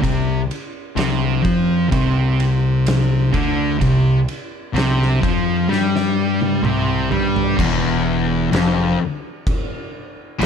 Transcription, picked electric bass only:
0.04 C2
0.96 C2
1.45 F2
1.92 C2
3.34 D2
3.82 C2
4.74 C2
5.23 F2
5.69 G2
6.63 C2
7.11 G2
7.59 E1
8.52 F1
10.40 A1

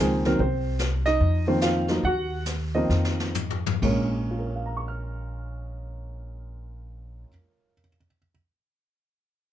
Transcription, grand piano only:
Already playing: D#3 F3 A#3 C4
0.00 G#3 G#4
0.26 D#3 F#3 A#3 C4 A#4
0.40 C4 C5
1.06 D#4 D#5
1.47 D#3 F3 A#3 C4
1.62 F4 F5
1.89 F3 F#3 A#3 D#4
2.05 F#4 F#5
2.75 D#3 F3 A#3 C4 D#4 D#5
3.82 A#2 G#3 A#3 C#4 C#5
4.31 F4
4.38 A#4
4.47 C#5
4.56 F5
4.66 A#5
4.77 C#6
4.88 F6

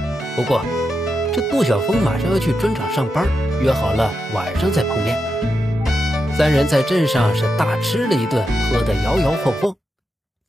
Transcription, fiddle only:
0.04 D5
0.20 F#5
0.47 A4
0.64 B4
0.90 D5
1.07 E5
1.27 G#5
1.34 F#5
1.50 E5
1.76 E5
1.93 C#5
1.99 D5
2.06 C#5
2.19 C#5
2.36 B4
2.63 A4
2.80 A4
2.99 C#5
3.07 B4
3.24 C#5
3.50 D5
3.68 E5
3.96 F#5
4.47 D5
4.56 E5
5.85 F#5
6.14 D5
6.29 F#5
6.58 E5
6.74 D5
7.00 C5
7.16 B4
7.42 D5
7.60 C5
7.88 B4
8.04 A4
8.46 F#5
8.73 D5
8.90 F#5
9.17 E5
9.33 D5
9.61 C5

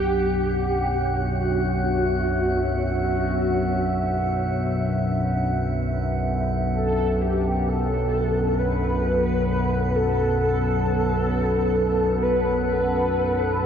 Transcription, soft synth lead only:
Already playing: G4
1.17 F#4
3.01 F#4
6.74 A4
7.21 G4
7.68 A4
8.58 B4
9.95 A4
10.38 A4
12.22 B4
12.64 B4

